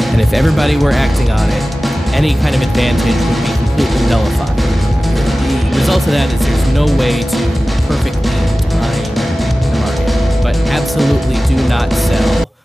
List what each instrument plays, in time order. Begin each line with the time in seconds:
Already playing: analog synth pad C#4 B4 G#5
0.00 acid bass C#3, snare, closed hi-hat
0.12 acid bass E2, kick, closed hi-hat
0.23 detuned saw bass G#1, acid bass C#2, kick, closed hi-hat
0.35 acid bass B1, snare, closed hi-hat
0.45 detuned saw bass C#2, acid bass C#2, kick, closed hi-hat
0.58 acid bass C#2, snare, closed hi-hat
0.68 acid bass C#3, kick, closed hi-hat
0.80 detuned saw bass G#1, acid bass E2, closed hi-hat
0.91 acid bass C#2, snare, closed hi-hat
1.03 acid bass E2, snare, closed hi-hat
1.14 acid bass C#3, closed hi-hat
1.26 acid bass E2, kick, closed hi-hat
1.37 acid bass E3, closed hi-hat
1.49 acid bass C#3, snare, closed hi-hat
1.60 acid bass C#3, closed hi-hat
1.72 acid bass C#2, closed hi-hat
1.83 acid bass C#3, snare, closed hi-hat
1.95 acid bass E2, closed hi-hat
2.06 detuned saw bass B1, acid bass C#2, snare, closed hi-hat
2.17 acid bass B1, kick, closed hi-hat
2.29 detuned saw bass C#2, acid bass C#2, kick, closed hi-hat
2.40 acid bass C#2, snare, closed hi-hat
2.52 acid bass C#3, snare, closed hi-hat
2.64 detuned saw bass G#1, acid bass E2, closed hi-hat
2.75 acid bass C#2, snare, closed hi-hat
2.86 acid bass E2, snare, closed hi-hat
2.98 acid bass C#3, snare, closed hi-hat
3.09 acid bass E2, snare, closed hi-hat
3.20 acid bass E3, snare, closed hi-hat
3.32 acid bass C#3, snare, closed hi-hat
3.43 acid bass C#3, snare, closed hi-hat
3.55 acid bass C#2, kick, closed hi-hat
3.66 acid bass C#3, kick, closed hi-hat
3.78 acid bass E2, snare, closed hi-hat
3.89 detuned saw bass G#1, acid bass C#2, snare, closed hi-hat
3.95 snare, closed hi-hat
4.01 acid bass B1, snare, closed hi-hat
4.07 snare, closed hi-hat
4.12 detuned saw bass C#2, acid bass C#2, kick, closed hi-hat
4.24 acid bass C#2, snare, closed hi-hat
4.35 acid bass C#3, kick, closed hi-hat
4.47 detuned saw bass G#1, acid bass E2, closed hi-hat
4.58 acid bass C#2, snare, closed hi-hat
4.70 acid bass E2, snare, closed hi-hat
4.81 acid bass C#3, closed hi-hat
4.91 acid bass E2, kick, closed hi-hat
5.03 acid bass E3, closed hi-hat, reverse cymbal
5.15 acid bass C#3, snare, closed hi-hat
5.26 detuned saw bass C#2, acid bass C#3, snare, closed hi-hat
5.38 acid bass C#2, snare, closed hi-hat
5.50 acid bass C#3, closed hi-hat
5.61 acid bass E2, kick, closed hi-hat
5.72 acid bass C#2, snare, closed hi-hat
5.77 snare, closed hi-hat
5.84 acid bass B1, snare, closed hi-hat
5.89 snare, closed hi-hat
5.95 acid bass C#2, detuned saw bass C#2, analog synth pad E5, kick, closed hi-hat
6.07 acid bass C#2, snare, closed hi-hat
6.18 acid bass C#3, snare, closed hi-hat
6.30 detuned saw bass G#1, acid bass E2, closed hi-hat
6.41 acid bass C#2, snare, closed hi-hat
6.53 acid bass E2, snare, closed hi-hat
6.64 acid bass B2, closed hi-hat
6.75 acid bass E2, kick, closed hi-hat
6.87 acid bass E3, closed hi-hat
6.98 acid bass C#3, snare, closed hi-hat
7.10 acid bass C#3, closed hi-hat
7.21 acid bass C#2, closed hi-hat
7.33 acid bass C#3, snare, closed hi-hat
7.44 acid bass E2, kick, closed hi-hat
7.55 detuned saw bass G#1, acid bass C#2, kick, closed hi-hat
7.67 acid bass B1, snare, closed hi-hat
7.78 acid bass C#2, detuned saw bass C#2, kick, closed hi-hat
7.90 acid bass C#2, snare, closed hi-hat
8.02 acid bass C#3, kick, closed hi-hat
8.13 detuned saw bass G#1, acid bass E2, closed hi-hat
8.24 acid bass C#2, snare, closed hi-hat
8.36 acid bass E2, snare, closed hi-hat
8.47 acid bass B2, closed hi-hat
8.59 acid bass E2, kick, closed hi-hat
8.70 acid bass E3, closed hi-hat
8.82 acid bass C#3, snare, closed hi-hat
8.93 acid bass C#3, closed hi-hat
9.05 acid bass C#2, closed hi-hat
9.16 acid bass C#3, snare, closed hi-hat
9.28 acid bass E2, closed hi-hat
9.39 detuned saw bass B1, acid bass C#2, snare, closed hi-hat
9.51 acid bass B1, kick, closed hi-hat
9.62 detuned saw bass C#2, acid bass C#2, kick, closed hi-hat
9.73 acid bass C#2, snare, closed hi-hat
9.85 acid bass C#3, snare, closed hi-hat
9.96 detuned saw bass G#1, acid bass E2, closed hi-hat
10.08 acid bass C#2, snare, closed hi-hat
10.19 acid bass E2, snare, closed hi-hat
10.31 acid bass B2, closed hi-hat
10.42 acid bass E2, kick, closed hi-hat
10.53 acid bass E3, closed hi-hat
10.65 acid bass C#3, snare, closed hi-hat
10.76 acid bass C#3, closed hi-hat
10.88 acid bass C#2, closed hi-hat
10.99 acid bass C#3, snare, closed hi-hat
11.11 acid bass E2, kick, closed hi-hat
11.22 detuned saw bass G#1, acid bass C#2, kick, closed hi-hat
11.34 acid bass B1, snare, closed hi-hat
11.44 acid bass C#2, detuned saw bass C#2, kick, closed hi-hat
11.56 acid bass C#2, snare, closed hi-hat
11.68 acid bass C#3, kick, closed hi-hat
11.79 detuned saw bass G#1, acid bass E2, closed hi-hat
11.91 acid bass C#2, snare, closed hi-hat
12.02 acid bass E2, snare, closed hi-hat
12.13 acid bass B2, snare, closed hi-hat
12.19 snare, closed hi-hat
12.25 acid bass E2, snare, closed hi-hat
12.31 snare, closed hi-hat
12.37 acid bass E3, closed hi-hat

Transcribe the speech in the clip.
And if everybody were acting on it, any kind of advantage would be completely nullified the result of that is there's no way to perfectly time the market, but absolutely do not sell.